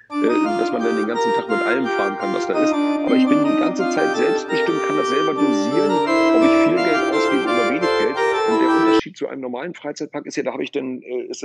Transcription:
pipe organ
0.11 D4
0.29 D#4
0.45 F4
0.81 G4
1.15 A#4
1.50 F4
1.85 G4
2.20 F4
2.55 D#4
2.73 D4
3.08 C4
3.27 D4
3.45 D#4
3.80 F4
3.97 G4
4.14 A4
4.49 A#4
4.67 G4
5.37 D4
5.72 A4
5.89 A#4
6.07 E4 C5
6.42 D5
6.77 F4 F5
6.94 G4
7.13 A4 C5
7.30 G4
7.47 F4 D5
7.82 A4 C5
8.16 G4 A#4
8.34 A4
8.51 E4
8.68 G4
8.86 A4

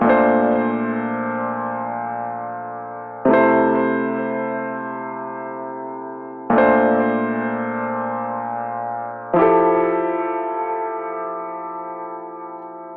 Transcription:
grand piano
0.01 A#2 A3
0.07 D4 C5
3.25 C3 A3
3.31 E4 C5
6.50 A#2 A3
6.55 D4 C5
9.33 F3 E4
9.39 G4 A4

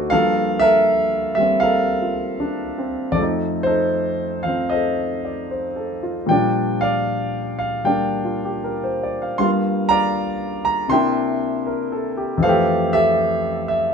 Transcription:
grand piano
Already playing: D2 C3 D3 F#3 A3 D#4 F#4 A4 C5 D5 D#5 F#5
0.10 G2 F3 A#3 A4 A#4 F5
0.60 A4 A#4 E5
1.35 G3 A#3 E5
1.40 C4
1.60 A4 A#4 F5
2.02 F4
2.40 D4
2.78 C4
3.12 F2 F3 A4 D5
3.19 A3 D#4
3.63 D#4 A4 C5
4.43 F3 F5
4.48 C4
4.70 A4 C5 D#5
5.25 D5
5.51 C5
5.76 A4
6.03 F4
6.26 A#2 F3 G3 G5
6.31 D4 D5
6.81 D5 F5
7.59 F5
7.84 G3 A#3 D4 D5 G5
8.25 F4
8.45 G4
8.64 A#4
8.84 C5
9.03 D5
9.22 F5
9.38 G2 G3 A#3 F5 C6
9.44 F4
9.89 D5 F5 A#5
10.65 A#5
10.88 C3 A#3 E5 G5 C6
10.92 D4 E4
11.67 A#4
11.92 A4
12.17 G4
12.38 F2 E3
12.43 A3 A4 C5 F5
12.49 G4
12.93 G4 A4 E5
13.68 E5

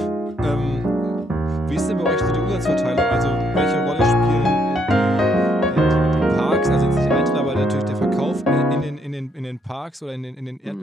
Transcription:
grand piano
Already playing: G#3 D#4 F4
0.39 A#1
0.84 F#3 G#3 A#3 D4
1.30 D#2
1.76 F#3 C#4 D#4
2.06 F#4 A#4 C#5
2.21 A#1
2.65 F#3 C#4 D#4 D#5
2.98 A#4 C#5 F5
3.11 A#1
3.54 F#3 C#4 D#4 A#4 C#5 F#5
3.99 A#1 A#2 C#5 G#5
4.44 F#3 C#4 D#4 G#5
4.76 F#5
4.88 G#2 C4 A#4 C5 F5
5.19 F#4 C5 D#5
5.33 F#3 G#3 A#3 C4 F4
5.62 C#5
5.76 D#2 D#3 D#4 F#4 C5
6.20 F#3 G#3 A#3 C4 F4 A#4
6.51 F4 G#4 C#5
6.65 C#2 F3
6.97 D#5
7.08 F3 A#3 B3 C#4 D#4 F4 G#4 C#5
7.54 G#2 D#4 F#4 C5
8.01 F#3 G#3 A#3 C4 F4
8.46 C#3 B3 D#4 F4 C#5

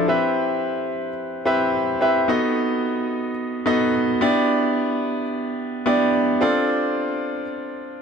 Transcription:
grand piano
Already playing: E4 A4
0.08 C4 E4 G4 B4 E5
1.46 C4 E4 G4 B4 E5
2.01 C4 E4 G4 B4 E5
2.28 B3 D#4 F#4 A4 D#5
3.66 B3 D#4 F#4 A4 D#5
4.21 B3 D4 E4 G4 D5
5.86 B3 D4 E4 G4 D5
6.41 C4 D4 F4 A4 D5

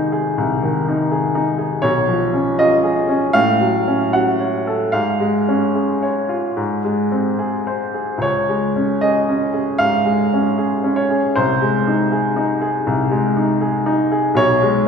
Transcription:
upright piano
Already playing: C2 D#3 D#4 G#4 C5
0.12 G#4
0.38 C2
0.63 D#3
0.88 D#4
1.11 G#4
1.35 D#4
1.58 G#4
1.82 B1 C#5
2.08 F3
2.33 C#4
2.59 F4 D#5
2.84 G#4
3.09 C#4
3.33 A2 F5
3.61 F#3
3.88 C#4
4.13 F#4 F#5
4.40 C#5
4.67 A4
4.92 G#2 F5
5.20 G#3
5.48 C#4
5.75 G#4
6.03 C#5
6.29 F4
6.57 G#2
6.84 G#3
7.12 C4
7.39 G#4
7.67 C5
7.94 G#4
8.18 C#2 C#5
8.49 G#3
8.76 C#4
9.01 G#4 D#5
9.29 C#4
9.53 G#4
9.78 G#2 F5
10.05 G#3
10.33 C#4
10.58 G#4
10.84 C#4
10.96 C#5
11.11 G#4
11.36 C2 C5
11.62 G#3
11.87 D#4
12.12 G#4
12.36 D#4
12.61 G#4
12.87 C2
13.11 G#3
13.37 D#4
13.61 G#4
13.86 D#4
14.12 G#4
14.35 B1 C#5
14.63 G#3

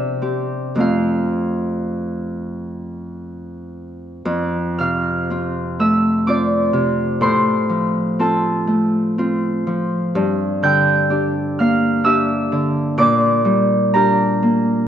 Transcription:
harp
Already playing: C3 E5
0.22 C4 G4
0.75 F2 A3 C4
0.80 F4 F5
4.25 F2
4.78 C3 F5 F6
5.30 C4 F4
5.79 A3 E5 E6
6.27 C4 F4 D5 D6
6.73 C3
7.21 A2 C5 C6
7.70 F3
8.19 C4 F4 A4 A5
8.67 A3
9.18 C4 F4
9.67 F3
10.15 G2
10.63 D3 G5 G6
11.10 D4 G4
11.59 A#3 F5 F6
12.04 D4 G4 E5 E6
12.52 D3
12.98 A#2 D5 D6
13.45 G3
13.94 D4 G4 A#4 A#5
14.43 A#3

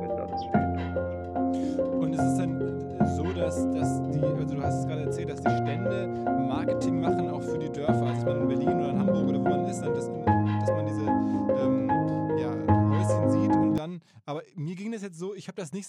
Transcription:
felt piano
Already playing: F2 F3 A#4 D5 G5
0.10 D5
0.32 G5
0.54 F2 F5
0.96 C5
1.36 C4 F5
1.63 D4
1.79 C5
1.92 C4
2.19 C3 F5
2.60 G#4
3.00 F2 F5
3.42 C5
3.57 C4
3.81 C3 F5
4.09 D3
4.23 C5
4.34 C4
4.64 C3 F5
5.06 G#4
5.46 A#2 F5
5.86 C5
6.27 C4 F5
6.53 D4
6.68 C5
6.81 C4
7.07 F3 F5
7.48 A#4
7.88 A#2 F5
8.27 C5
8.41 C4
8.67 F3 F5
8.93 G3
9.08 C5
9.19 C4
9.46 F3 F5
9.86 A#4
10.27 G#2 G#5
10.68 C5
11.07 C4 G#5
11.34 D4
11.49 C5
11.61 C4
11.89 D#3 G#5
12.29 A#4
12.68 G#2 G#5
13.09 C5
13.23 C4
13.50 D#3 G#5

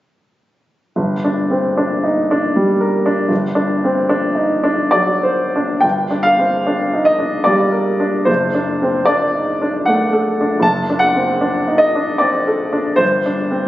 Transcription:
upright piano
0.96 G1
1.24 D4
1.51 C4
1.77 D4
2.03 D#4
2.31 D4
2.56 G3
2.80 A#4
3.06 D4
3.29 G1
3.55 D4
3.84 C4
4.09 D4
4.35 D#4
4.64 D4
4.91 F#3 D5
5.23 C5
5.56 D4
5.81 G1 G5
6.11 D4
6.23 F5
6.39 C4
6.67 D4
6.94 D#4
7.05 D#5
7.19 D4
7.44 G3 D5
7.72 A#4
8.00 D4
8.25 F#1 C5
8.54 D4
8.82 C4
9.05 D4 D5
9.35 D#4
9.61 D4
9.86 A3 F#5
10.12 A4
10.41 D4
10.60 F#1 A5
10.90 D4
10.99 F#5
11.15 C4
11.41 D4
11.67 D#4
11.78 D#5
11.95 D4
12.18 C4 D5
12.47 A4
12.73 D4
12.96 G1 C5
13.26 D4
13.51 C4

